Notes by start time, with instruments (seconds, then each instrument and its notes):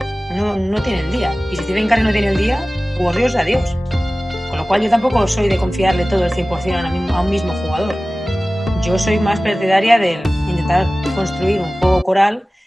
Already playing: fingered electric bass G1, grand piano C3 G3 D4
0.00 grand piano G4, lead electric guitar G5, cross-stick
0.39 floor tom
0.59 floor tom
0.77 fingered electric bass C2, grand piano C3, lead electric guitar A#4, kick, floor tom
1.16 grand piano G3, lead electric guitar A#4
1.37 floor tom
1.58 grand piano D4, cross-stick
1.95 fingered electric bass C2, grand piano G4, lead electric guitar C5, floor tom
2.35 grand piano D4, lead electric guitar C5, kick
2.75 fingered electric bass G1
3.13 grand piano G4, lead electric guitar F5, cross-stick
3.54 fingered electric bass F1, grand piano F3, kick, floor tom
3.74 floor tom
3.92 ambient pad F3 A3 C4 A4 C5, grand piano C4, lead electric guitar F5, kick, floor tom
4.31 grand piano A4, lead electric guitar F5
4.52 floor tom
4.73 grand piano C5, cross-stick
5.11 fingered electric bass A1, grand piano A4, lead electric guitar G5, floor tom
5.51 lead electric guitar F5, kick
5.90 fingered electric bass C2, grand piano C5, lead electric guitar F5
6.32 cross-stick
6.69 grand piano C4, lead electric guitar G5, floor tom
6.90 floor tom
7.08 fingered electric bass D#2, ambient pad D#3 G3 A#3 F4 A#4, grand piano D#3, lead electric guitar D#5, kick, floor tom
7.48 grand piano A#3, lead electric guitar D#5
7.69 floor tom
7.88 grand piano G4, cross-stick
8.27 fingered electric bass G2, grand piano A#4, lead electric guitar E5, floor tom
8.66 fingered electric bass A1, ambient pad C#3 A3 E4 A4, grand piano A3, kick
9.06 fingered electric bass E2, grand piano E4
9.26 floor tom
9.46 grand piano C#5
9.86 grand piano E4
10.25 fingered electric bass D2, grand piano D3, lead electric guitar A5, kick, floor tom, crash
10.65 grand piano A3
10.84 floor tom
11.04 grand piano C4, lead electric guitar F5, snare
11.43 grand piano F4, floor tom
11.83 fingered electric bass D2, grand piano C4, lead electric guitar D5, kick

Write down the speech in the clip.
no, no tiene el día. Y si Stephen Curry no tiene el día, Warriors, adiós. Con lo cual yo tampoco soy de confiarle todo el 100% a, un mismo jugador. Yo soy más partidaria del intentar construir un juego coral